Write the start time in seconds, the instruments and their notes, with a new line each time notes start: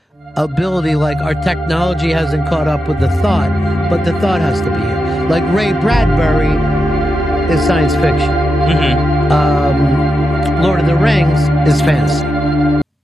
0.09 synth drone D2 D3, cello section D3, synth texture F5
1.15 cello section G4
2.26 cello section C4
2.98 kettle gongs F2
3.17 cello section F4
3.30 kettle gongs G#3
5.91 concert bass drum
8.70 cello section D4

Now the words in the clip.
ability, like our technology hasn't caught up with the thought, but the thought has to be here. Like Ray Bradbury is science fiction. Mm-hmm. Um, Lord of the Rings is fantasy.